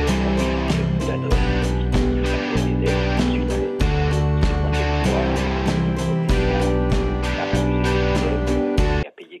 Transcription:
0.06 C2 C3 E3 G3 C4 E4 C5, closed hi-hat
0.37 C3 E3 G3 C4 E4 C5, closed hi-hat
0.68 C3 E3 G3 C4 E4 C5, snare, closed hi-hat
1.00 C3 E3 G3 C4 E4 C5, closed hi-hat
1.31 B1 B3 D4 G4 B4, kick, closed hi-hat
1.62 B3 D4 G4 B4, closed hi-hat
1.92 B3 D4 G4 B4, kick, snare, closed hi-hat
2.24 B3 D4 G4, closed hi-hat
2.55 B1 B3 D4, closed hi-hat
2.86 B3 D4 G4 B4, closed hi-hat
3.17 B3 D4 G4 B4, snare, closed hi-hat
3.48 B3 D4 G4 B4, closed hi-hat
3.80 D2 D3 A3 D4 F#4 A4, kick, closed hi-hat
4.11 D3 D4 F#4 A4, closed hi-hat
4.41 D3 D4 F#4 A4, kick, snare, closed hi-hat
4.73 D3 D4 F#4, closed hi-hat
5.04 C2 C3 E3 G3 C4 E4 G4 C5, closed hi-hat
5.36 C3 E3 G3 C4 E4 C5, closed hi-hat
5.66 C3 E3 G3 C4 E4 C5, snare, closed hi-hat
5.96 C3 E3 G3 C4 E4 C5, closed hi-hat
6.29 B1 B3 D4 G4 B4, kick, closed hi-hat
6.60 B3 D4 G4 B4, closed hi-hat
6.90 B3 D4 G4 B4, kick, snare, closed hi-hat
7.23 B3 D4 G4, closed hi-hat
7.53 B1 B3 D4, closed hi-hat
7.84 B3 D4 G4 B4, closed hi-hat
8.15 B3 D4 G4 B4, snare, closed hi-hat
8.46 B3 D4 G4 B4, closed hi-hat
8.77 D2 D3 A3 D4 F#4 A4, kick, closed hi-hat

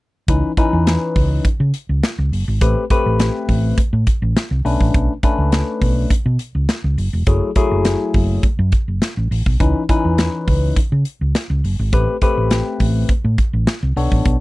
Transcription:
0.28 C#2 E3 C#4 D#4 B4, kick, closed hi-hat
0.57 E3 C#4 D#4 B4, kick, closed hi-hat
0.73 E2
0.87 snare, closed hi-hat
1.16 C#2, kick, open hi-hat
1.45 muted fingered electric bass stroke, kick, closed hi-hat
1.60 C#3
1.74 closed hi-hat
1.89 C#2
2.03 snare, closed hi-hat
2.18 C#2
2.32 F#1, open hi-hat
2.48 G#1
2.61 A1 A3 C4 G4 B4, kick, closed hi-hat
2.90 A3 C4 G4 B4, kick, closed hi-hat
3.06 A1
3.20 snare, closed hi-hat
3.49 A1, kick, open hi-hat
3.78 muted fingered electric bass stroke, kick, closed hi-hat
3.93 A2
4.07 kick, closed hi-hat
4.22 A1
4.37 snare, closed hi-hat
4.51 C2
4.65 B1 A3 C#4 D4 B4, open hi-hat
4.80 A1, kick
4.94 B1, kick, closed hi-hat
5.23 A3 C#4 D4 B4, kick, closed hi-hat
5.38 C#2
5.52 snare, closed hi-hat
5.81 B1, kick, open hi-hat
6.10 muted fingered electric bass stroke, kick, closed hi-hat
6.26 B2
6.39 closed hi-hat
6.55 C#2
6.69 snare, closed hi-hat
6.84 C#2
6.98 F#1, open hi-hat
7.13 E1
7.27 F#1 F#3 A3 E4 G#4, kick, closed hi-hat
7.56 F#3 A3 E4 G#4, kick, closed hi-hat
7.72 F#1
7.85 snare, closed hi-hat
8.14 F#1, kick, open hi-hat
8.43 kick, closed hi-hat
8.59 F#2
8.72 kick, closed hi-hat
8.88 F#1
9.02 snare, closed hi-hat
9.17 A1
9.31 A1, open hi-hat
9.46 B1, kick
9.60 C#2 E3 C#4 D#4 B4, kick, closed hi-hat
9.89 E3 C#4 D#4 B4, kick, closed hi-hat
10.05 E2
10.18 snare, closed hi-hat
10.48 C#2, kick, open hi-hat
10.76 muted fingered electric bass stroke, kick, closed hi-hat
10.92 C#3
11.05 closed hi-hat
11.21 C#2
11.35 snare, closed hi-hat
11.50 C#2
11.64 F#1, open hi-hat
11.79 G#1
11.93 A1 A3 C4 G4 B4, kick, closed hi-hat
12.22 A3 C4 G4 B4, kick, closed hi-hat
12.38 A1
12.51 snare, closed hi-hat
12.80 A1, kick, open hi-hat
13.09 muted fingered electric bass stroke, kick, closed hi-hat
13.24 A2
13.38 kick, closed hi-hat
13.53 A1
13.67 snare, closed hi-hat
13.83 C2
13.96 B1 B3 D4 A4 C#5, open hi-hat
14.12 A1, kick
14.25 B1, kick, closed hi-hat

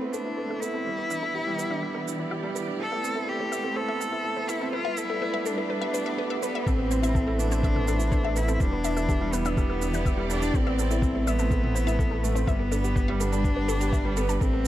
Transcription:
Already playing: A3 C4 E4 A4 B4
0.00 B3 A4
0.12 C4 D4 A4, shaker
0.25 E4
0.37 A4 C5
0.49 A3 E5
0.60 B3 E4 A4, shaker
0.74 C4 A4
0.86 E3 G3
0.98 B3 B4
1.09 D4 E5, shaker
1.23 E4 A4
1.35 G4 A4
1.47 G3
1.58 B3 B4, shaker
1.70 D4 G4 D5 E5
1.83 G3 A4
1.94 B3 A4
2.07 D4, shaker
2.19 E4 B4
2.31 G4 E5
2.43 G3 A4
2.55 B3 A4, shaker
2.67 D4
2.79 A3 A4 C5
2.91 B3 E5
3.03 C4 A4, shaker
3.15 E4 A4
3.27 G4 A4
3.39 A3 C5
3.51 B3 E5, shaker
3.63 C4 A4 B4
3.75 A3 A4 C5
3.87 B3 E5
4.00 C4 A4, shaker
4.12 E4 A4
4.24 A4
4.36 A3 C5
4.49 B3 E4 E5, shaker
4.61 C4 A4
4.72 G3 A3 F4 B4
4.85 B3 E5
4.97 B3 E4 A4 D5, shaker
5.09 E4 A4
5.16 G4
5.21 A3 B4
5.33 B3 E5
5.45 B3 D4 A4, shaker
5.57 E4 A4
5.69 A3 B4
5.81 B3 E5
5.93 A3 B4, shaker
6.05 B3 E5
6.17 A3 B4
6.30 B3 E5
6.42 A3 B3 B4, shaker
6.53 B3 E5
6.66 A1 A3 C4 A4, kick, shaker
6.78 B3 E4
6.90 C4 C5, shaker
7.02 E4 E5, shaker
7.14 A4, kick, shaker
7.27 A3 A4
7.38 B3 D4, shaker
7.50 C4 C5, shaker
7.62 A3 E5, kick, mid tom, shaker
7.75 B3 A4, mid tom
7.87 C4 A4, shaker
7.99 E4, shaker
8.11 A4 C5, kick, shaker
8.23 A3 E5
8.36 B3 E4 A4, shaker
8.48 C4 A4, shaker
8.53 E4
8.60 E1 E3 G3 D4, kick, shaker
8.72 B3 B4
8.84 D4 E5, shaker
8.96 E4 A4, shaker
9.08 G4 A4, kick, shaker
9.21 G3
9.33 B3 B4, shaker
9.45 D4 G4 D5 E5, shaker
9.57 G3 A4, kick, shaker
9.70 B3 A4
9.81 D4, shaker
9.93 E4 B4, shaker
10.06 G4 E5, kick, shaker
10.17 G3 A4
10.30 B3 D4 A4, shaker
10.42 D4, shaker
10.53 A1 A3 C4 C5, kick, shaker
10.66 B3 E5
10.78 C4 A4, shaker
10.91 E4 A4, shaker
11.02 A4, kick, shaker
11.14 A3 C5
11.27 B3 E5, shaker
11.38 C4 A4 B4, shaker
11.51 A3 A4, kick, mid tom, shaker
11.63 B3, mid tom
11.75 C4 C5, shaker
11.87 E4 E5, shaker
11.99 A4, kick, shaker
12.11 A3 A4
12.24 A3 B3, shaker
12.35 C4 C5, shaker
12.47 G1 G3 B3 E5, kick, shaker
12.59 B3 A4
12.72 D4 A4, shaker
12.84 G4, shaker
12.96 B4, kick, shaker
13.06 G3 G4 D5 E5
13.20 B3 D4 A4, shaker
13.32 D4 A4, shaker
13.44 G3, kick, shaker
13.56 B3 B4
13.68 D4 A4, shaker
13.81 G4 A5, shaker
13.93 B4 E5, kick, shaker
14.05 G3
14.17 B3 A4, shaker
14.28 D4 A5, shaker
14.40 A1 A3 C4 A4, kick, shaker
14.53 B3 A4

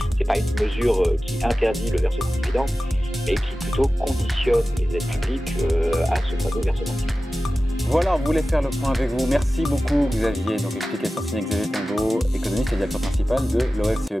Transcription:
Already playing: F1 C4 F4 G#4
0.01 D#2, closed hi-hat, high woodblock, shaker
0.12 F2, kick, closed hi-hat, shaker
0.25 shaker
0.35 C2 A#2, open hi-hat, shaker
0.47 F2, closed hi-hat, shaker
0.58 kick, clap, closed hi-hat, shaker
0.71 F1, shaker
0.81 G#2, open hi-hat, high woodblock, shaker
0.94 closed hi-hat, shaker
1.05 F1 F2 C5, kick, closed hi-hat, shaker
1.17 F3, shaker
1.28 A#2, open hi-hat, shaker
1.40 F1 F2, closed hi-hat, shaker
1.51 kick, clap, closed hi-hat, shaker
1.64 shaker
1.74 F1 F3, open hi-hat, shaker
1.87 D#2, closed hi-hat, shaker
1.98 F2, kick, closed hi-hat, shaker
2.11 shaker
2.21 C2 A#2, open hi-hat, high woodblock, shaker
2.33 F2, closed hi-hat, shaker
2.44 kick, clap, closed hi-hat, shaker
2.57 F1, shaker
2.67 G#2, open hi-hat, shaker
2.80 closed hi-hat, high woodblock, shaker
2.91 F1 F2, kick, closed hi-hat, shaker
3.03 F3, shaker
3.14 A#2, open hi-hat, shaker
3.26 F1 F2, closed hi-hat, shaker
3.37 kick, clap, closed hi-hat, shaker
3.50 shaker
3.60 F1 F3, open hi-hat, shaker
3.73 D#2, closed hi-hat, high woodblock, shaker
3.84 F2, kick, closed hi-hat, shaker
3.97 shaker
4.07 C2 F2, open hi-hat, shaker
4.19 G2, closed hi-hat, shaker
4.30 kick, clap, closed hi-hat, shaker
4.43 F1, shaker
4.54 C3, open hi-hat, high woodblock, shaker
4.66 closed hi-hat, shaker
4.77 F1 F2 G#4, kick, closed hi-hat, shaker
4.89 F3, shaker
5.00 A#2, open hi-hat, shaker
5.13 F1 F2, closed hi-hat, shaker
5.23 kick, clap, closed hi-hat, shaker
5.36 shaker
5.47 F1 F3, open hi-hat, shaker
5.59 D#2, closed hi-hat, shaker
5.70 F2, kick, closed hi-hat, shaker
5.83 shaker
5.93 C2 A#2, open hi-hat, high woodblock, shaker
6.06 F2, closed hi-hat, shaker
6.16 kick, clap, closed hi-hat, shaker
6.29 F1, shaker
6.40 G#2, open hi-hat, shaker
6.52 closed hi-hat, high woodblock, shaker
6.63 F1 F2, kick, closed hi-hat, shaker
6.75 F3, shaker
6.86 A#2, open hi-hat, shaker
6.99 F1 F2, closed hi-hat, shaker
7.09 kick, clap, closed hi-hat, shaker
7.23 shaker
7.33 F1 F3, open hi-hat, shaker
7.45 D#2, closed hi-hat, high woodblock, shaker
7.56 F2, kick, closed hi-hat, shaker
7.69 shaker
7.79 C2 A#2, open hi-hat, shaker
7.92 F2, closed hi-hat, shaker
8.02 kick, clap, closed hi-hat, shaker
8.15 F1, shaker
8.26 G#2, open hi-hat, high woodblock, shaker
8.38 closed hi-hat, shaker
8.49 F1 F2 G4, kick, closed hi-hat, shaker
8.61 F3, shaker
8.72 A#2, open hi-hat, shaker
8.85 F1 F2, closed hi-hat, shaker
8.95 kick, clap, closed hi-hat, shaker
9.09 shaker
9.19 F1 F3, open hi-hat, shaker
9.31 D#2, closed hi-hat, shaker
9.42 F2, kick, closed hi-hat, shaker
9.55 shaker
9.65 C2 A#2, open hi-hat, high woodblock, shaker
9.78 F2, closed hi-hat, shaker
9.88 kick, clap, closed hi-hat, shaker
10.01 F1, shaker
10.12 G#2, open hi-hat, shaker
10.24 closed hi-hat, high woodblock, shaker
10.35 F2, closed hi-hat, shaker
10.47 F3, high woodblock, shaker
10.58 A#2, open hi-hat, shaker
10.71 F2, closed hi-hat, shaker
10.81 clap, closed hi-hat, shaker
10.95 shaker
11.05 F3, open hi-hat, shaker
11.17 D#2, closed hi-hat, high woodblock, shaker
11.28 F2, closed hi-hat, shaker
11.41 shaker
11.51 F2, open hi-hat, shaker
11.64 F3, closed hi-hat, shaker
11.74 clap, closed hi-hat, shaker
11.87 clap, shaker
11.98 F1, open hi-hat, high woodblock, shaker
12.10 closed hi-hat, shaker
12.21 F1 F2 D#4 G#4, kick, closed hi-hat, crash, shaker
12.33 F3, shaker
12.44 A#2, open hi-hat, shaker
12.57 F1 F2, closed hi-hat, shaker
12.67 kick, clap, closed hi-hat, shaker
12.81 shaker
12.91 F1 F3, open hi-hat, shaker
13.03 D#2, snare, closed hi-hat, shaker
13.14 F2, kick, closed hi-hat, shaker
13.27 shaker
13.37 C2 A#2, open hi-hat, high woodblock, shaker
13.50 F2, closed hi-hat, shaker
13.61 kick, clap, closed hi-hat, shaker
13.73 F1, shaker
13.84 G#2, open hi-hat, shaker
13.96 closed hi-hat, high woodblock, shaker

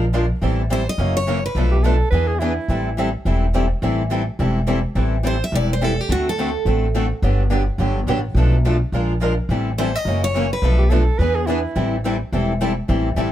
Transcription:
Already playing: A#1
0.13 F3 G#3 D4 F4 A#4
0.42 A1 E3 G3 C4 E4 A4
0.71 E3 G3 C4 E4 A4 C5
0.89 D#5
0.98 F#1 C#3 E3 F#3 A#3 C#4 E4 F#4 A#4
1.17 C#5
1.27 C#3 E3 F#3 A#3 C#4 E4 F#4 A#4
1.46 B4
1.55 B1 B2 F3 A3 D4 A4 B4
1.72 G4
1.83 B2 F3 A3 D4 A4 B4
2.10 E2 E3 B3 D4 G#4 B4
2.28 G#4
2.39 E3 B3 D4 E4 G#4 B4
2.68 A1 E3 G3 C4 E4 A4
2.99 E3 G3 C4 E4 A4
3.25 E1 E3 G3 C4 E4 A4
3.53 E3 G3 C4 E4 A4
3.82 A1 E3 G3 C4 E4 A4
4.10 E3 G3 C4 E4 A4
4.39 E1 E3 G3 C4 E4 A4
4.67 E3 G3 C4 E4 A4
4.95 A1 E3 G3 C4 E4 A4
5.25 E3 G3 C4 E4 A4 C5
5.44 E5
5.52 E1 E3 G3 C4 E4 A4 D5
5.73 C5
5.81 E3 G3 C4 E4 A4
6.01 G4
6.09 D2 D3 A3 C4 F#4 A4
6.29 A4
6.38 D3 A3 C4 F#4 A4
6.65 A1 D3 A3 C4 F#4 A4
6.95 D3 A3 C4 F#4 A4
7.22 G1 D3 F#3 B3 D4 G4
7.51 D3 F#3 B3 D4 G4
7.78 G1 D3 F#3 B3 D4 G4
8.07 A1 D3 F#3 B3 D4 G4
8.35 B1 B2 F3 A3 D4 A4 B4
8.65 B2 F3 A3 D4 A4 B4
8.92 A#1 F3 G#3 D4 F4 A#4
9.20 F3 G#3 D4 F4 A#4
9.49 A1 E3 G3 C4 E4 A4
9.78 E3 G3 C4 E4 A4 C5
9.96 D#5
10.05 F#1 C#3 E3 F#3 A#3 C#4 E4 F#4 A#4
10.24 C#5
10.34 C#3 E3 F#3 A#3 C#4 E4 F#4 A#4
10.53 B4
10.62 B1 B2 F3 A3 D4 A4 B4
10.79 G4
10.90 B2 F3 A3 D4 A4 B4
11.18 E2 E3 B3 D4 G#4 B4
11.35 G#4
11.46 E3 B3 D4 E4 G#4 B4
11.76 A1 E3 G3 C4 E4 A4
12.05 E3 G3 C4 E4 A4
12.32 E1 E3 G3 C4 E4 A4
12.61 E3 G3 C4 E4 A4
12.89 A1 E3 G3 C4 E4 A4
13.16 A1 E3 G3 C4 E4 A4

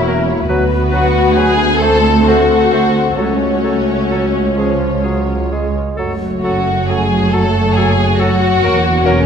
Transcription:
Already playing: E1 E2 A#3 E4 F#4 E5
0.07 F#3 C#4 F#4 A#4
0.28 A#3 E4 C#5
0.47 D2 F#3 B3 F#4 B4
0.90 F#3 F#4 B4 F#5
1.35 F#3 G#4 B4 G#5
1.80 A3 C4 A4 C5 A5
2.26 A3 F#4 C5 F#5
2.72 A3 C5
3.17 C#2 F#3 A3 C#4 F#4 A4 C#5
3.63 F#3 A4
4.10 F#3 A4
4.56 F3 G#3 F4 G#4 C#5
5.03 F#3 G#4
5.51 G#3 G#4
5.96 F#1 F#2 F#3 A3 F#4 A4 C#5
6.43 F#3 F#4 A4 F#5
6.89 F#3 G#4 A4 G#5
7.31 F#3 A4 A5
7.74 G#4 A4 G#5
7.78 F#3
8.19 F#3 F#4 A4 F#5
8.63 E1 E2 F#3 A#3 A#4
9.06 F#3 C#4 A#4 C#5

